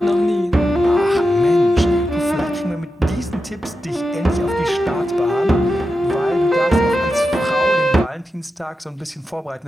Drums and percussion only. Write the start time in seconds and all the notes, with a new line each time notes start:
0.23 frame drum
0.53 frame drum
0.84 frame drum
1.15 frame drum
1.46 frame drum
1.77 frame drum
2.09 frame drum
2.39 frame drum
2.70 frame drum
3.02 frame drum
3.33 frame drum
3.63 frame drum
3.94 frame drum
4.25 frame drum
4.56 frame drum
4.87 frame drum
5.18 frame drum
5.49 frame drum
5.80 frame drum
6.10 frame drum
6.41 frame drum
6.71 frame drum
7.02 frame drum
7.33 frame drum
7.63 frame drum
7.94 frame drum